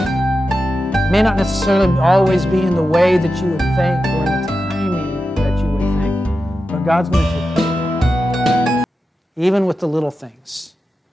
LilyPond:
<<
  \new Staff \with { instrumentName = "Mandolin" } { \time 4/4 \key c \major \tempo 4 = 136 g''4 a''4 g''4 e''8 c''8~ | c''4 c''4. a''4. | g''4 a''8 g''8 e''8 e''4. | b'2. r4 |
\key e \dorian d''4 e''4 fis''8. fis''8. gis''8 | }
  \new Staff \with { instrumentName = "Violin section" } { \time 4/4 \key c \major r1 | r1 | r1 | r1 |
\key e \dorian <gis b e' b'>1 | }
  \new Staff \with { instrumentName = "Steel-string acoustic guitar" } { \clef bass \time 4/4 \key c \major << { r4 <e g c' e'>4 r4 <e g c' e'>4 | r4 <e g c' e'>4 r4 <e g c' e'>4 | r4 <e g c' e'>4 r4 <e g c' e'>4 | r4 <d g b g'>8 <b g'>8 r2 |
\key e \dorian r4 <e gis b e'>4 r4 <e gis b e'>8 <b e'>8 | } \\ { c2 g,2 | c2 g,2 | c2 g,2 | g,2 g,4 f,4 |
e,2 b,2 | } >> }
  \new Staff \with { instrumentName = "Upright bass" } { \clef bass \time 4/4 \key c \major c,2 g,,2 | c,2 g,,2 | c,2 g,,2 | g,,2 d,4 r4 |
\key e \dorian e,2 b,,2 | }
  \new DrumStaff \with { instrumentName = "Drums" } \drummode { \time 4/4 r4 r4 r4 r4 | r4 r4 r4 r4 | r4 r4 r4 r4 | r4 r4 r4 r4 |
<cymc bd>4 sn4 <hho bd>4 sn4 | }
>>